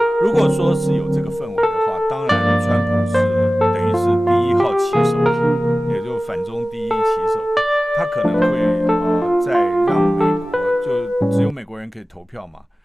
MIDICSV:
0, 0, Header, 1, 2, 480
1, 0, Start_track
1, 0, Tempo, 659341
1, 1442, Time_signature, 4, 2, 24, 8
1, 8375, End_track
2, 0, Start_track
2, 0, Title_t, "Tine electric piano"
2, 0, Program_c, 0, 4
2, 0, Note_on_c, 0, 70, 86
2, 239, Note_on_c, 0, 50, 57
2, 242, Note_on_c, 0, 54, 50
2, 247, Note_on_c, 0, 60, 62
2, 931, Note_off_c, 0, 50, 0
2, 933, Note_off_c, 0, 54, 0
2, 935, Note_off_c, 0, 60, 0
2, 1141, Note_off_c, 0, 70, 0
2, 1150, Note_on_c, 0, 70, 65
2, 1188, Note_on_c, 0, 69, 82
2, 1197, Note_off_c, 0, 70, 0
2, 1646, Note_off_c, 0, 69, 0
2, 1669, Note_on_c, 0, 74, 104
2, 1678, Note_on_c, 0, 43, 56
2, 1683, Note_on_c, 0, 53, 53
2, 1688, Note_on_c, 0, 58, 65
2, 2289, Note_on_c, 0, 72, 87
2, 2315, Note_off_c, 0, 74, 0
2, 2629, Note_on_c, 0, 69, 84
2, 2646, Note_off_c, 0, 72, 0
2, 2868, Note_on_c, 0, 65, 73
2, 2883, Note_off_c, 0, 69, 0
2, 3098, Note_off_c, 0, 65, 0
2, 3109, Note_on_c, 0, 65, 65
2, 3331, Note_off_c, 0, 43, 0
2, 3333, Note_off_c, 0, 53, 0
2, 3336, Note_off_c, 0, 58, 0
2, 3348, Note_on_c, 0, 67, 86
2, 3363, Note_off_c, 0, 65, 0
2, 3589, Note_on_c, 0, 68, 93
2, 3599, Note_on_c, 0, 48, 54
2, 3603, Note_off_c, 0, 67, 0
2, 3604, Note_on_c, 0, 52, 52
2, 3608, Note_on_c, 0, 58, 65
2, 3828, Note_on_c, 0, 70, 93
2, 3843, Note_off_c, 0, 68, 0
2, 4291, Note_off_c, 0, 48, 0
2, 4294, Note_off_c, 0, 52, 0
2, 4296, Note_off_c, 0, 58, 0
2, 5029, Note_on_c, 0, 69, 79
2, 5071, Note_off_c, 0, 70, 0
2, 5510, Note_on_c, 0, 74, 107
2, 5530, Note_off_c, 0, 69, 0
2, 5998, Note_on_c, 0, 53, 56
2, 6002, Note_on_c, 0, 57, 52
2, 6005, Note_on_c, 0, 62, 62
2, 6072, Note_on_c, 0, 71, 70
2, 6094, Note_off_c, 0, 74, 0
2, 6128, Note_on_c, 0, 72, 90
2, 6137, Note_off_c, 0, 71, 0
2, 6450, Note_off_c, 0, 72, 0
2, 6471, Note_on_c, 0, 69, 81
2, 6691, Note_off_c, 0, 53, 0
2, 6693, Note_off_c, 0, 57, 0
2, 6695, Note_off_c, 0, 62, 0
2, 6711, Note_on_c, 0, 65, 73
2, 6724, Note_off_c, 0, 69, 0
2, 6942, Note_off_c, 0, 65, 0
2, 6951, Note_on_c, 0, 65, 67
2, 7190, Note_on_c, 0, 67, 85
2, 7200, Note_on_c, 0, 52, 50
2, 7204, Note_off_c, 0, 65, 0
2, 7204, Note_on_c, 0, 55, 46
2, 7209, Note_on_c, 0, 62, 57
2, 7430, Note_on_c, 0, 69, 84
2, 7443, Note_off_c, 0, 67, 0
2, 7536, Note_off_c, 0, 52, 0
2, 7538, Note_off_c, 0, 55, 0
2, 7540, Note_off_c, 0, 69, 0
2, 7541, Note_off_c, 0, 62, 0
2, 7670, Note_on_c, 0, 71, 84
2, 8158, Note_on_c, 0, 45, 52
2, 8162, Note_on_c, 0, 55, 52
2, 8168, Note_on_c, 0, 61, 59
2, 8375, Note_off_c, 0, 45, 0
2, 8375, Note_off_c, 0, 55, 0
2, 8375, Note_off_c, 0, 61, 0
2, 8375, Note_off_c, 0, 71, 0
2, 8375, End_track
0, 0, End_of_file